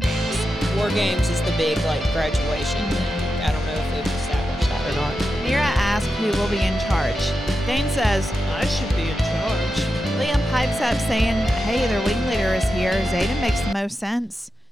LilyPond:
<<
  \new Staff \with { instrumentName = "Electric slide guitar" } { \time 4/4 \key a \minor \tempo 4 = 105 c''8 a'4 c''4 d''4 d''8~ | d''8 c''4. r2 | b'8 a'4 c''4 b'4 e''8~ | e''8 d''4. r2 |
e''8 c''4 d''4 e''4 e''8 | f''8 c''4 e''4 f''4 f''8 | }
  \new Staff \with { instrumentName = "Overdriven electric guitar" } { \time 4/4 \key a \minor <a, e a c' e'>8 <e a c' e'>16 <a c' e'>16 <a, e a c' e'>16 <a c' e'>16 <e a c' e'>16 <a c' e'>8. <e a c' e'>16 <a c' e'>16 <a, e a c' e'>8 <e a c' e'>16 <a c' e'>16 | <f a c' f'>8 <f a c' f'>16 <a c' f'>16 <f a c' f'>16 <a c' f'>16 <f a c' f'>16 <a c' f'>8. <f a c' f'>16 <a c' f'>16 <f a c' f'>8 <f a c' f'>16 <a c' f'>16 | <e g b e'>8 <e g b e'>16 <g b e'>16 <e g b e'>16 <g b e'>16 <e g b e'>16 <g b e'>8. <e g b e'>16 <g b e'>16 <e g b e'>8 <e g b e'>16 <g b e'>16 | <g, d g b d'>8 <d g b d'>16 <g b d'>16 <g, d g b d'>16 <g b d'>16 <d g b d'>16 <g b d'>8. <d g b d'>16 <g b d'>16 <g, d g b d'>8 <d g b d'>16 <g b d'>16 |
<a, e a c' e'>8 <e a c' e'>16 <a c' e'>16 <a, e a c' e'>16 <a c' e'>16 <e a c' e'>16 <a c' e'>8. <e a c' e'>16 <a c' e'>16 <a, e a c' e'>8 <e a c' e'>16 <a c' e'>16 | <f a c' f'>8 <f a c' f'>16 <a c' f'>16 <f a c' f'>16 <a c' f'>16 <f a c' f'>16 <a c' f'>8. <f a c' f'>16 <a c' f'>16 <f a c' f'>8 <f a c' f'>16 <a c' f'>16 | }
  \new Staff \with { instrumentName = "Fingered electric bass" } { \clef bass \time 4/4 \key a \minor a,,8 a,,8 a,,8 g,8 a,,4 a,,8 e,,8 | f,,8 f,,8 f,,8 f,,8 f,,8 f,,8 f,,8 f,,8 | e,,8 e,,8 e,,8 d,8 e,,4 e,,8 f,,8 | g,,8 g,,8 g,,8 g,,8 g,,8 g,,8 g,,8 g,,8 |
a,,8 a,,8 a,,8 g,8 a,,4 a,,8 e,,8 | f,,8 f,,8 f,,8 f,,8 f,,8 f,,8 f,,8 f,,8 | }
  \new DrumStaff \with { instrumentName = "Drums" } \drummode { \time 4/4 <cymc bd>8 cymc8 <cymc sn>16 sn16 cymc8 <cymc bd>8 cymc8 <cymc sn>8 <cymc bd>8 | <cymc bd>8 cymc8 <cymc sn>8 cymc8 <cymc bd>8 cymc8 <cymc sn>8 <cymc bd>8 | <cymc bd>8 cymc8 <cymc sn>8 cymc8 <cymc bd>8 cymc8 <cymc sn>8 <cymc bd>8 | <cymc bd>8 cymc8 <cymc sn>8 cymc8 <cymc bd>8 cymc8 <cymc sn>8 <cymc bd>8 |
<cymc bd>8 cymc8 <cymc sn>16 sn16 cymc8 <cymc bd>8 cymc8 <cymc sn>8 <cymc bd>8 | <cymc bd>8 cymc8 <cymc sn>8 cymc8 <cymc bd>8 cymc8 <cymc sn>8 <cymc bd>8 | }
>>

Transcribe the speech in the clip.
games. War games is the big like graduation mm-hmm. thing. I don't know if we've established that or not. Mira asks who will be in charge. Dain says, I should be in charge. Liam pipes up saying, Hey, their wing leader is here. Xaden makes the most sense.